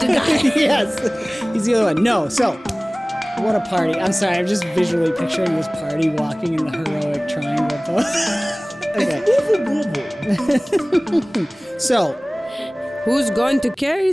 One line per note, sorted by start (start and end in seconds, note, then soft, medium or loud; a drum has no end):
0.00 0.37 D2 medium
0.00 11.64 E3 medium
0.00 0.40 A3 loud
0.00 0.42 E5 loud
0.00 11.64 E6 medium
0.00 shaker soft
0.13 finger snap medium
0.13 shaker medium
0.29 shaker soft
0.41 0.80 D2 loud
0.41 0.55 C4 medium
0.41 0.72 D5 loud
0.41 kick loud
0.41 shaker soft
0.57 0.69 D4 medium
0.57 claves medium
0.57 shaker soft
0.69 1.24 G3 medium
0.69 1.82 C5 medium
0.69 shaker medium
0.85 1.21 D2 medium
0.85 shaker soft
0.98 finger snap medium
0.98 shaker soft
1.13 shaker soft
1.25 1.70 A1 medium
1.25 kick medium
1.25 claves medium
1.25 shaker medium
1.41 1.81 A3 loud
1.41 shaker soft
1.54 shaker soft
1.69 1.79 C2 medium
1.69 shaker soft
1.81 1.96 D4 medium
1.81 shaker medium
1.97 2.19 D2 medium
1.97 2.08 D4 loud
1.97 kick loud
1.97 claves medium
1.97 shaker soft
2.10 2.25 F4 medium
2.10 shaker soft
2.25 2.35 D2 medium
2.25 shaker soft
2.38 2.46 C4 loud
2.38 finger snap medium
2.38 shaker medium
2.53 shaker soft
2.65 3.04 F1 medium
2.65 3.21 G3 loud
2.65 2.74 F5 loud
2.65 kick loud
2.65 closed hi-hat soft
2.65 shaker soft
2.73 2.97 E5 loud
2.81 closed hi-hat soft
2.81 shaker soft
2.93 3.25 G5 loud
2.93 shaker medium
3.09 3.46 F1 loud
3.09 closed hi-hat soft
3.09 shaker soft
3.22 3.81 F5 medium
3.22 finger snap medium
3.22 closed hi-hat medium
3.22 claves medium
3.22 shaker soft
3.37 3.77 A3 medium
3.37 closed hi-hat soft
3.37 shaker soft
3.49 3.88 C2 medium
3.49 kick medium
3.49 shaker medium
3.65 closed hi-hat soft
3.65 shaker soft
3.77 3.92 C4 medium
3.77 4.07 E5 loud
3.77 closed hi-hat medium
3.77 shaker soft
3.93 4.15 F1 medium
3.93 4.05 E4 loud
3.93 closed hi-hat soft
3.93 claves medium
3.93 shaker soft
4.06 4.61 G3 loud
4.06 4.34 D5 medium
4.06 shaker medium
4.21 4.43 F1 medium
4.21 closed hi-hat soft
4.21 shaker soft
4.34 4.92 C5 medium
4.34 closed hi-hat medium
4.34 shaker soft
4.49 4.86 F1 medium
4.49 shaker soft
4.62 finger snap medium
4.62 claves medium
4.62 shaker medium
4.78 5.17 A3 medium
4.78 closed hi-hat soft
4.78 shaker soft
4.90 5.28 F1 medium
4.90 5.19 B4 loud
4.90 kick loud
4.90 closed hi-hat medium
4.90 shaker soft
5.06 closed hi-hat soft
5.06 shaker soft
5.17 5.32 C4 medium
5.17 5.31 D#5 loud
5.17 shaker medium
5.31 5.70 F1 medium
5.31 5.46 E4 loud
5.31 6.86 E5 loud
5.31 closed hi-hat soft
5.31 claves medium
5.31 shaker soft
5.46 6.01 G3 loud
5.46 finger snap medium
5.46 closed hi-hat medium
5.46 shaker soft
5.62 closed hi-hat soft
5.62 shaker soft
5.74 6.12 C2 medium
5.74 kick medium
5.74 shaker medium
5.90 closed hi-hat soft
5.90 shaker soft
6.02 closed hi-hat medium
6.02 claves medium
6.02 shaker soft
6.17 6.39 F1 medium
6.17 6.57 A3 loud
6.17 closed hi-hat soft
6.17 shaker soft
6.31 shaker medium
6.45 6.67 F1 medium
6.45 kick medium
6.45 closed hi-hat soft
6.45 shaker soft
6.58 6.72 C4 loud
6.58 closed hi-hat medium
6.58 shaker soft
6.73 7.10 F1 medium
6.73 6.86 E4 loud
6.73 claves medium
6.73 shaker soft
6.86 7.14 G3 loud
6.86 finger snap medium
6.86 shaker medium
7.02 closed hi-hat soft
7.02 shaker soft
7.14 7.53 E1 medium
7.14 7.41 D5 loud
7.14 kick loud
7.14 closed hi-hat medium
7.14 shaker soft
7.30 closed hi-hat soft
7.30 shaker soft
7.42 7.73 F5 loud
7.42 claves medium
7.42 shaker medium
7.57 7.94 E1 medium
7.57 7.97 B3 loud
7.57 closed hi-hat soft
7.57 shaker soft
7.70 8.29 E5 loud
7.70 finger snap medium
7.70 closed hi-hat medium
7.70 shaker soft
7.85 closed hi-hat soft
7.85 shaker soft
7.98 8.37 B1 medium
7.98 8.12 D4 loud
7.98 kick medium
7.98 shaker medium
8.13 8.26 E4 loud
8.13 closed hi-hat soft
8.13 claves medium
8.13 shaker soft
8.26 8.81 G#3 loud
8.26 11.08 D5 loud
8.26 closed hi-hat medium
8.26 shaker soft
8.42 8.64 E1 medium
8.42 closed hi-hat soft
8.42 shaker soft
8.54 shaker medium
8.70 8.92 E1 medium
8.70 closed hi-hat soft
8.70 shaker soft
8.82 closed hi-hat medium
8.82 claves medium
8.82 shaker soft
8.97 9.34 E1 medium
8.97 9.38 B3 loud
8.97 shaker soft
9.11 finger snap medium
9.11 shaker medium
9.26 closed hi-hat soft
9.26 shaker soft
9.38 9.77 E1 loud
9.38 9.52 D4 loud
9.38 kick loud
9.38 closed hi-hat medium
9.38 shaker soft
9.54 9.66 E4 loud
9.54 closed hi-hat soft
9.54 claves medium
9.54 shaker soft
9.66 10.21 G#3 loud
9.66 shaker medium
9.82 10.19 E1 medium
9.82 closed hi-hat soft
9.82 shaker soft
9.95 finger snap medium
9.95 closed hi-hat medium
9.95 shaker soft
10.10 closed hi-hat soft
10.10 shaker soft
10.22 10.61 B1 medium
10.22 kick loud
10.22 claves medium
10.22 shaker medium
10.38 10.78 B3 loud
10.38 closed hi-hat soft
10.38 shaker soft
10.51 closed hi-hat medium
10.51 shaker soft
10.65 10.88 E1 medium
10.65 closed hi-hat soft
10.65 shaker soft
10.79 10.93 D4 medium
10.79 shaker medium
10.94 11.16 E1 medium
10.94 11.06 E4 loud
10.94 kick medium
10.94 closed hi-hat soft
10.94 claves medium
10.94 shaker soft
11.07 11.62 G#3 medium
11.07 closed hi-hat medium
11.07 shaker soft
11.22 11.59 E1 medium
11.22 kick medium
11.22 closed hi-hat soft
11.22 shaker soft
11.35 finger snap medium
11.35 shaker medium
11.50 closed hi-hat soft
11.50 shaker soft
11.62 13.74 A1 medium
11.62 13.74 C4 medium
11.62 13.74 A4 medium
11.62 12.20 C5 medium
11.62 shaker soft
11.78 shaker soft
11.91 shaker medium
12.06 shaker soft
12.18 12.73 E5 medium
12.18 shaker soft
12.35 shaker soft
12.47 shaker medium
12.63 shaker soft
12.74 13.74 D5 loud
12.74 shaker soft
12.90 shaker soft
13.03 shaker medium
13.18 shaker soft
13.31 shaker soft
13.59 shaker medium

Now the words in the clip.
to die. yes, he's the other one. No, so what a party! I'm sorry, I'm just visually picturing this party walking in the heroic triangle pose. okay, Wobble wobble. so Who's going to carry